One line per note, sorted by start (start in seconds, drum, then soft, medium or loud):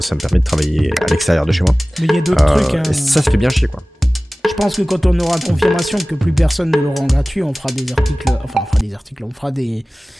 0.03 closed hi-hat medium
0.20 closed hi-hat soft
0.23 closed hi-hat soft
0.29 closed hi-hat soft
0.33 kick loud
0.49 closed hi-hat soft
0.52 closed hi-hat soft
0.58 closed hi-hat soft
0.62 closed hi-hat medium
0.79 mid tom medium
0.92 cross-stick medium
1.01 cross-stick medium
1.08 cross-stick medium
1.08 closed hi-hat medium
1.21 closed hi-hat medium
1.50 mid tom medium
1.67 kick loud
1.67 closed hi-hat medium
1.80 closed hi-hat medium
1.96 closed hi-hat soft
2.09 cross-stick loud
2.26 closed hi-hat medium
2.39 kick loud
2.39 closed hi-hat medium
2.55 closed hi-hat soft
2.57 closed hi-hat soft
2.62 closed hi-hat soft
2.64 closed hi-hat soft
2.66 closed hi-hat soft
2.85 closed hi-hat medium
2.98 closed hi-hat soft
3.07 closed hi-hat soft
3.17 closed hi-hat medium
3.27 kick loud
3.27 cross-stick loud
3.27 mid tom medium
3.50 closed hi-hat medium
3.56 kick medium
3.56 closed hi-hat medium
4.02 kick loud
4.02 closed hi-hat medium
4.15 closed hi-hat medium
4.32 closed hi-hat soft
4.45 cross-stick loud
4.61 closed hi-hat medium
4.74 closed hi-hat medium
4.91 closed hi-hat soft
5.04 kick loud
5.20 closed hi-hat soft
5.23 closed hi-hat soft
5.26 closed hi-hat soft
5.30 closed hi-hat soft
5.33 closed hi-hat medium
5.37 closed hi-hat soft
5.41 closed hi-hat soft
5.45 closed hi-hat soft
5.49 mid tom medium
5.62 cross-stick loud
5.65 cross-stick medium
5.68 cross-stick medium
5.71 cross-stick medium
5.72 cross-stick medium
5.76 cross-stick soft
5.76 closed hi-hat medium
5.82 closed hi-hat soft
5.87 closed hi-hat soft
5.92 closed hi-hat soft
5.97 closed hi-hat soft
6.00 closed hi-hat medium
6.02 closed hi-hat soft
6.21 mid tom medium
6.38 kick loud
6.38 closed hi-hat soft
6.51 closed hi-hat medium
6.73 cross-stick loud
6.96 closed hi-hat medium
7.09 kick loud
7.09 closed hi-hat medium
7.26 closed hi-hat soft
7.55 closed hi-hat soft
7.68 closed hi-hat medium
7.78 closed hi-hat soft
7.88 closed hi-hat soft
7.98 kick loud
7.98 cross-stick loud
7.98 mid tom medium
8.06 closed hi-hat medium
8.27 kick medium
8.27 closed hi-hat medium
8.27 high bongo soft
8.56 high bongo medium
8.73 kick loud
8.73 closed hi-hat soft
8.76 closed hi-hat soft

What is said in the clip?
ça me permet de travailler à l'extérieur de chez moi. Mais il y a d'autres Euh, trucs. hein. et ça se fait bien chier quoi. Je pense que quand on aura confirmation que plus personne ne l'aura en gratuit, on fera des articles, enfin on fera des articles, on fera des